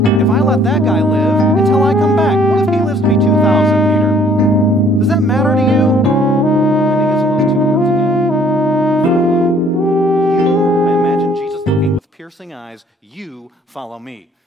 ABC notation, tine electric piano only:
X:1
M:4/4
L:1/16
Q:"Swing 16ths" 1/4=80
K:Ab
V:1 name="Tine electric piano"
[A,,A,B,CG]4 z3 [A,,A,B,Cg]4- [A,,A,B,Cg] z4 | [A,,A,B,CG]4 z3 [A,,A,B,CE]4 z3 [A,,A,B,CB] z | [D,A,EFc]4 z3 [D,A,CEF]4- [D,A,CEF] z4 | [F,CEGAB]4 z3 [F,CEABcg]4 z3 [A,,E,CGB] z |]